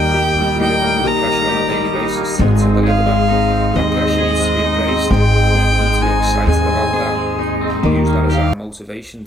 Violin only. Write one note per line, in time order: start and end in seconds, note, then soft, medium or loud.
0.00 0.60 G5 loud
0.62 1.09 G5 loud
1.07 2.07 A#5 loud
2.87 3.78 F5 loud
3.76 5.12 D#5 medium
5.11 6.04 G5 loud
6.02 6.47 G#5 loud
6.48 7.46 G#5 loud
8.31 8.53 F5 medium